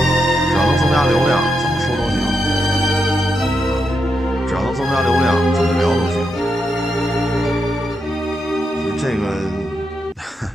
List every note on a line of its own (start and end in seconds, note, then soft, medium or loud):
0.00 0.41 F1 loud
0.00 1.00 D#4 medium
0.00 0.10 G4 medium
0.00 1.00 C5 medium
0.00 0.54 A#5 loud
0.00 0.54 A#6 loud
0.12 1.97 F4 loud
0.55 1.80 F1 loud
0.55 1.97 G#5 loud
0.55 1.96 G#6 loud
1.02 1.95 D#4 medium
1.02 1.95 C5 medium
1.97 3.23 G1 loud
1.97 2.45 D#4 medium
1.97 3.40 G5 loud
1.97 3.39 G6 loud
2.45 2.92 D4 medium
2.45 3.38 D#4 medium
2.45 3.37 A#4 medium
2.92 3.39 D#4 medium
3.39 4.66 C2 medium
3.39 3.86 C4 medium
3.39 3.86 E4 medium
3.39 3.86 A#4 medium
3.39 3.87 E5 medium
3.39 3.87 E6 loud
3.87 4.81 C4 medium
3.87 4.34 F4 medium
3.87 4.81 A#4 medium
4.35 4.83 G4 medium
4.82 6.32 F2 medium
4.82 6.31 C4 medium
4.82 6.31 G#4 medium
4.82 6.35 G#4 medium
4.82 5.52 G#5 loud
4.82 5.52 G#6 loud
5.56 5.82 F5 medium
5.56 5.81 F6 loud
5.80 6.08 G5 medium
5.80 6.07 G6 loud
6.07 6.35 D#5 medium
6.07 6.35 D#6 medium
6.34 8.01 A#1 medium
6.34 7.98 D4 medium
6.34 7.98 G#4 medium
6.34 7.97 A#4 medium
6.34 7.45 F5 medium
6.34 7.45 F6 loud
7.45 8.01 D5 medium
7.45 7.94 D6 medium
7.92 8.00 F6 medium
8.01 10.12 D#2 medium
8.01 9.55 D#4 medium
8.01 10.12 G4 medium
8.01 9.55 G4 medium
8.01 9.66 D#5 medium
8.01 9.69 D#6 medium
9.70 10.12 G4 medium